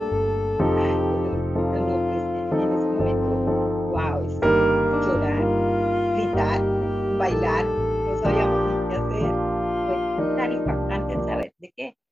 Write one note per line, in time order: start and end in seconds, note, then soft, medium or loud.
0.00 0.61 G3 medium
0.00 0.62 A3 soft
0.00 0.61 A#3 soft
0.00 0.61 D4 soft
0.00 0.60 A4 medium
0.00 0.62 A4 medium
0.12 0.56 G1 medium
0.59 1.28 F1 medium
0.59 1.51 F3 medium
0.59 1.51 C4 medium
0.59 1.51 D#4 medium
0.59 1.30 G4 medium
0.59 1.51 A4 medium
1.33 2.96 F1 medium
1.55 2.47 F3 medium
1.55 2.47 C4 soft
1.55 2.47 D#4 soft
1.55 2.55 F4 medium
1.55 2.47 A4 medium
2.51 2.97 F3 medium
2.51 2.97 C4 medium
2.51 2.97 D#4 medium
2.51 3.03 D#4 medium
2.51 2.97 A4 medium
2.99 3.91 G1 medium
2.99 3.45 F3 soft
2.99 3.45 C4 soft
2.99 3.96 C4 medium
2.99 3.45 D#4 soft
2.99 3.45 A4 medium
3.47 4.38 F3 soft
3.47 4.38 C4 soft
3.47 4.38 D#4 soft
3.47 4.38 A4 medium
3.95 4.40 F1 medium
4.42 5.10 G1 medium
4.42 5.82 G2 medium
4.42 5.33 D#3 medium
4.42 5.33 G3 medium
4.42 5.33 A#3 medium
4.42 5.33 A#4 loud
4.93 5.42 D4 medium
5.15 6.30 G1 medium
5.38 6.29 G3 medium
5.38 6.29 A#3 medium
5.38 6.29 D#4 soft
5.38 6.37 F4 medium
5.38 6.29 A#4 medium
6.33 7.26 G1 medium
6.33 6.79 G3 medium
6.33 6.79 A#3 soft
6.33 6.79 D#4 medium
6.33 7.33 G4 medium
6.33 6.79 A#4 medium
6.81 7.27 G3 soft
6.81 7.27 A#3 soft
6.81 7.27 D#4 soft
6.81 7.27 A#4 medium
7.29 7.74 A#1 medium
7.29 8.20 G3 soft
7.29 8.20 A#3 soft
7.29 8.20 D#4 soft
7.29 8.20 G4 soft
7.29 8.26 A4 medium
7.77 8.22 A1 medium
8.25 8.93 A#1 medium
8.25 9.65 A#2 soft
8.25 9.16 F3 medium
8.25 9.16 A#3 medium
8.25 9.16 D4 medium
8.25 9.16 G4 medium
8.25 8.91 G4 medium
8.97 10.62 A#1 medium
9.21 10.13 F3 soft
9.21 10.13 A#3 soft
9.21 10.13 D4 soft
9.21 10.21 F4 medium
9.21 10.13 G4 medium
10.18 10.64 F3 medium
10.18 10.64 A#3 soft
10.18 10.69 D#4 medium
10.18 10.64 A#4 medium
10.18 10.64 D5 soft
10.66 11.43 C2 medium
10.66 11.12 F3 soft
10.66 11.12 A#3 soft
10.66 11.12 D4 soft
10.66 11.43 D4 medium
10.66 11.12 G4 medium
11.15 11.43 F3 soft
11.15 11.43 A#3 soft
11.15 11.43 D4 soft
11.15 11.43 G4 soft